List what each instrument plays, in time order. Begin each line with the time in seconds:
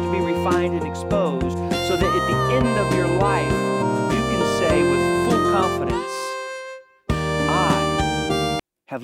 Already playing: fingered electric bass F2, harmonium F3 C4 A#4, nylon-string guitar F3 A#3 D4 A#4, harmonica A#4
0.05 shaker
0.21 nylon-string guitar C4, shaker
0.36 fingered electric bass F2, shaker
0.51 nylon-string guitar F4, snare, clap, shaker
0.66 shaker
0.81 nylon-string guitar A#4, shaker
0.95 shaker
1.11 fingered electric bass F3, nylon-string guitar C4, kick, shaker
1.26 shaker
1.41 fingered electric bass F2, nylon-string guitar F4, kick, shaker
1.56 snare, shaker
1.70 fingered electric bass F1, nylon-string guitar C4, harmonica F5, snare, clap, shaker
1.86 shaker
2.01 fingered electric bass C2, nylon-string guitar C3, harmonium C3 A#3 D#4, harmonica D#5, kick, shaker
2.15 shaker
2.31 nylon-string guitar C3, shaker
2.42 harmonica D5, shaker
2.60 nylon-string guitar A#3, harmonica C5, kick
2.75 fingered electric bass C2, shaker
2.91 nylon-string guitar D#4, snare, clap, shaker
3.07 shaker
3.21 nylon-string guitar A#4, harmonica C5, kick, shaker
3.35 shaker
3.50 fingered electric bass C3, nylon-string guitar G3, kick, shaker
3.65 shaker
3.80 fingered electric bass A#2, nylon-string guitar D#4, harmonica A#4, shaker
3.95 snare, shaker
4.09 fingered electric bass C2, nylon-string guitar A#3, harmonica D5, snare, clap, shaker
4.25 shaker
4.40 fingered electric bass G1, nylon-string guitar A#4, shaker
4.54 shaker
4.69 fingered electric bass F1, nylon-string guitar F3, harmonium G3 A3 F4, harmonica C5, kick, shaker
4.84 shaker
4.99 nylon-string guitar C4, shaker
5.15 fingered electric bass F1, shaker
5.30 nylon-string guitar D#4, harmonica D#5, snare, clap, shaker
5.45 nylon-string guitar F4, shaker
5.59 nylon-string guitar G4, harmonica D5, shaker
5.75 shaker
5.90 harmonica C5, kick, crash
7.09 fingered electric bass D#2, nylon-string guitar D#3, harmonium G3 A#3 G4, harmonica D5, kick, crash
7.40 nylon-string guitar D4, shaker
7.55 shaker
7.70 nylon-string guitar G4, snare, clap, shaker
7.99 fingered electric bass D2, harmonica G5, kick, shaker
8.14 shaker
8.29 fingered electric bass D2, nylon-string guitar G4, harmonica F5, shaker